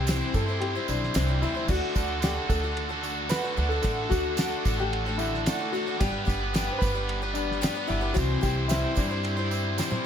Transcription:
Already playing: C2 G3 C4 E4 G4 C5
0.05 C3 E3 G3 C4 E4 C5, snare, ride bell, tambourine
0.19 G3 C4 E4 C5
0.33 G2 E3 G3 C4 E4 A4 C5, kick, tambourine
0.46 G3 C4 E4 C5
0.61 G4, ride bell
0.73 G3 C4 E4 C5
0.87 B1 G3 C4 D4 E4 C5, tambourine
1.03 snare
1.14 C2 C3 E3 G3 C4 E4 C5, snare, ride bell, tambourine
1.28 G3 C4 E4
1.41 D2 E3 G3 C4 E4 C5, tambourine
1.55 G3 C4 E4 C5
1.68 D2 D3 A3 D4 F#4 A4, kick, crash, tambourine
1.93 D2 D3 A3 D4 F#4, kick, snare, tambourine
1.97 A4
2.08 D4 F#4 A4
2.20 D3 A3 D4 F#4 A4, snare, ride bell, tambourine
2.24 G4
2.35 D4 F#4 A4
2.48 D2 D3 A3 D4 F#4 A4, kick, tambourine
2.61 D4 F#4 A4
2.66 A3
2.77 ride bell
2.90 A3 D4 F#4 A4
3.02 D3 D4 F#4 A4, tambourine
3.29 D3 A3 D4 F#4 A4 B4, snare, ride bell, tambourine
3.44 A3 D4 F#4
3.57 D2 D3 A3 D4 F#4 A4, tambourine
3.69 A3 D4 F#4 A4
3.82 A1 D3 A3 D4 F#4 A4, kick, ride bell, tambourine
4.10 D2 D3 A3 D4 F#4 A4, kick, snare, tambourine
4.24 D4 F#4 A4
4.37 D3 A3 D4 F#4 A4, snare, ride bell, tambourine
4.51 D4 F#4 A4
4.63 A1 D3 A3 D4 F#4 A4, kick, tambourine
4.77 D4 F#4 G4 A4
4.81 A3
4.93 ride bell
5.05 A3 D4 F#4 A4
5.18 D3 D4 E4 F#4 A4, tambourine
5.34 snare
5.45 D3 A3 D4 F#4 A4, snare, ride bell, tambourine
5.59 A3 D4 F#4
5.72 D3 A3 D4 F#4 A4, tambourine
5.86 A3 D4 F#4 A4
5.98 G1 G2 D3 G3 B3 D4 G4 B4, kick, ride bell, tambourine
6.02 G4
6.26 G1 G3 B3 D4 G4 B4, kick, snare, tambourine
6.40 B3 D4 B4
6.53 G2 D3 G3 B3 D4 G4 B4, snare, ride bell, tambourine
6.67 B3 D4 B4
6.71 C5
6.78 G1 G3 B4, kick
6.82 B3 D4 G4 B4, tambourine
6.95 G3 B3 D4 G4 B4
7.09 ride bell
7.22 G3 B3 D4 G4 B4
7.34 G3 B3 D4, tambourine
7.38 B4
7.51 snare
7.61 G2 D3 G3 B3 D4 G4, snare, ride bell, tambourine
7.66 B4
7.75 G3 B3 D4 G4
7.88 G1 G3 B3 D4 E4 G4, tambourine
7.92 B4
8.01 G3 B3 D4 G4 B4
8.14 C2 C3 E3 G3 F#4, kick, ride bell, tambourine
8.18 G3 C4 E4 C5
8.41 C2 E3 G3 C4 G4, kick, snare, tambourine
8.45 E4 C5
8.57 G3 C4 E4 C5
8.68 C3 E3 G3 C4 E4, snare, ride bell, tambourine
8.72 E4 C5
8.84 G3 C4 E4 C5
8.95 G2 E3 G3 C4 D4 E4, kick, tambourine
9.00 C5
9.09 G3 C4 E4 C5
9.23 ride bell, tambourine
9.36 G3 C4 E4 C5
9.51 G3 C4 E4 C5, tambourine
9.77 C3 E3 G3 C4 E4 C5, snare, tambourine
9.91 G3 C4 E4, high tom

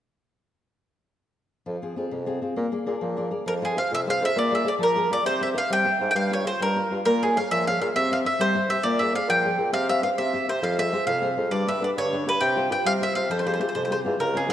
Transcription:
1.66 F2 F3
1.82 C4 F4 G#4
1.96 F2 C4 F4 G#4
2.11 F2 C3
2.26 C4 F4 G#4
2.42 C4 F4 G#4
2.56 A#2 A#3
2.72 G#4 A#4 D5
2.86 A#2 G#4 A#4 D5
3.01 A#2 F3
3.17 G#4 A#4 D5
3.31 G#4 A#4 D5
3.46 F2 F3 A#4
3.62 F4 G#4 C5
3.76 C3 F4 G#4 C5 F5
3.91 F2 C3 E5
4.07 F4 G#4 C5 F5
4.21 F2 F4 G#4 C5
4.25 E5
4.35 A#2 A#3 D5
4.51 G#4 A#4 D5 E5
4.65 F2 G#4 A#4 D5
4.78 A#2 F3
4.83 A#4
4.96 G#4 A#4 D5
5.10 A#2 G#4 A#4 D5
5.25 C3 C4 C5
5.40 A#4 C5 E5
5.54 G2 A#4 C5 E5 F5
5.70 C3 G3 G5
5.85 A#4 C5 E5
6.00 G#2 A#4 C5 E5
6.11 G2 G3 G5
6.16 F5
6.30 F4 G4 A#4 C#5
6.45 C#3 F4 G4 A#4 C5
6.60 G2 G3 A#4
6.76 F4 G4 A#4
6.91 G2 F4 G4 A#4
7.05 A#2 A#3 A#4
7.22 G#4 A#4 C#5
7.37 F2 G#4 A#4 C#5 F5
7.51 A#2 F3 E5
7.67 G#4 A#4 C#5 F5
7.81 A#2 G#4 A#4 C#5 F5
7.96 C3 C4 E5
8.11 A#4 C5 E5 F5
8.25 A#4 C5 E5
8.39 C3 G3 C5
8.55 A#4 C5 E5
8.69 C3 A#4 C5 E5
8.83 A#2 A#3 D5
8.99 G#4 A#4 D5 E5
9.14 F2 G#4 A#4 D5 F5
9.28 A#2 F3 G5
9.45 G#4 A#4 D5
9.57 A#2 G#4 A#4 D5
9.73 C3 C4 F5
9.89 G4 C5 E5 F5
10.02 G2 G4 C5 F5
10.17 C3 C4 E5
10.33 G4 C5 E5
10.48 C3 G4 C5 E5
10.62 F2 F3 F5
10.78 F4 G#4 C5 E5
10.92 C3 F4 G#4 C5
11.06 F2 C3 F5
11.22 F4 G#4 C5
11.36 F2 F4 G#4 C5
11.51 G2 G3 D5
11.67 D4 G4 B4 E5
11.82 D3 D4 G4 B4 D5
11.97 G2 D3 C#5
12.13 D4 G4 B4
12.26 G2 D4 G4 B4
12.40 C3 G5
12.56 F4 G4 C5
12.70 G2 F4 G4 C5 G5
12.85 C3 G3 F5
13.01 F4 G4 C5 E5
13.15 C3 F4 G4 C5 F5
13.30 F2 F3 C5
13.39 C5
13.46 F4 G4 G#4 C5
13.54 C5
13.60 C3 F4 G4 G#4 C5
13.69 C5
13.75 F2 C3 C5
13.85 C5
13.90 F4 G4 G#4 C5
14.05 E2 F4 G4 G#4
14.19 C#2 C#3 A#4
14.35 C4 C#4 F4 G#4
14.48 C4 C#4 F4

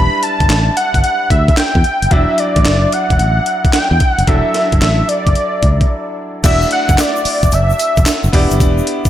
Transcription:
Already playing: G3 D4 E4 B4 B5
0.23 A5, closed hi-hat
0.40 G1, kick, closed hi-hat
0.49 A1, snare, clap, closed hi-hat
0.77 F#5, closed hi-hat
0.94 G1, kick, closed hi-hat
1.04 F#5, closed hi-hat
1.30 D2 E5, kick, closed hi-hat
1.48 kick, closed hi-hat
1.57 G5, snare, clap, closed hi-hat
1.75 E2, kick
1.84 closed hi-hat
2.02 F#1, closed hi-hat
2.11 E1 F#3 D4 E4 D5 E5, kick, closed hi-hat
2.38 D5, closed hi-hat
2.56 A1, kick, closed hi-hat
2.65 F#1, snare, clap, closed hi-hat
2.92 F#5, closed hi-hat
3.10 E1, kick, closed hi-hat
3.19 A1, closed hi-hat
3.46 closed hi-hat
3.65 kick, closed hi-hat
3.73 G5, snare, clap, closed hi-hat
3.91 E2
4.00 kick, closed hi-hat
4.11 F#5
4.18 F#1, closed hi-hat
4.27 E1 F#3 D4 E4 A4 E5, kick, closed hi-hat
4.54 snare, closed hi-hat
4.72 F#1, kick, closed hi-hat
4.81 A1 E5, snare, clap, closed hi-hat
5.08 D5, closed hi-hat
5.27 F#1, kick, closed hi-hat
5.35 closed hi-hat
5.63 C#2, kick, closed hi-hat
5.81 kick, closed hi-hat
6.43 E1 A3 D4 E4 F#4 D5 E5, kick, closed hi-hat, crash, tambourine, shaker
6.62 shaker
6.71 F#5, closed hi-hat
6.89 F#1, kick, closed hi-hat, shaker
6.98 D5, snare, clap, closed hi-hat, tambourine, shaker
7.16 shaker
7.25 muted fingered electric bass stroke, open hi-hat, tambourine
7.43 E1, kick, closed hi-hat, shaker
7.51 F#1 E5, closed hi-hat, tambourine, shaker
7.70 shaker
7.79 closed hi-hat, tambourine, shaker
7.97 E1, kick, closed hi-hat, shaker
8.06 snare, clap, closed hi-hat, tambourine, shaker
8.24 F#1, shaker
8.33 E1 B3 D4 E4 G4 D5, kick, open hi-hat, tambourine
8.51 F#1, closed hi-hat, shaker
8.60 E1, kick, closed hi-hat, tambourine, shaker
8.78 shaker
8.87 closed hi-hat
9.05 muted fingered electric bass stroke, kick, closed hi-hat, shaker

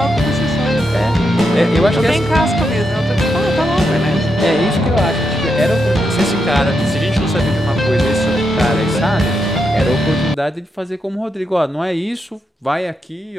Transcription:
Already playing: D1 D2 A2 F5
0.17 D1 D2 A2 D3 D5, kick, open hi-hat
0.66 C5
0.77 D1 D2 A2 A#4, open hi-hat
1.14 A#1 A#2 F3 A#3, kick
1.38 A4, snare, open hi-hat
1.74 D1 D2 A2 D3 A4, kick
1.97 D1 D2 A2, open hi-hat
2.35 G#1 G#2 D#3 G#3 F5, kick
2.58 D1 D2 A2, kick, open hi-hat
2.62 D5
2.96 D1 D2 A2
3.18 D1 D2 A2 D3 C5, kick, open hi-hat
3.60 D5
3.78 D#1 D#2 A#2 D#3, kick, snare, open hi-hat
4.15 D1 D2 A2
4.38 G#1 G#2 D#3 G#3, snare
4.57 high tom
4.75 D1 D2 A2, mid tom
4.86 floor tom
4.97 D1 D2 A2 D3 D5, kick, open hi-hat
5.36 C5
5.58 D1 D2 A2, open hi-hat
5.95 A#1 A#2 F3 A#3 A#4, kick
6.18 snare, open hi-hat
6.55 D1 D2 A2 D3 D5, kick
6.78 D1 D2 A2, open hi-hat
7.16 G#1 G#2 D#3 G#3, kick
7.38 D1 D2 A2 D5, kick, open hi-hat
7.76 D1 D2 A2 C5
7.99 D1 D2 A2 D3, kick, open hi-hat
8.37 A4
8.58 D#1 D#2 A#2 D#3, kick, snare, open hi-hat
8.95 D1 D2 A2 D5
9.19 G#1 G#2 D#3 G#3, kick, open hi-hat
9.40 snare
9.56 D1 D2 A2 F5
9.78 D1 D2 A2 D3 D5, kick, open hi-hat

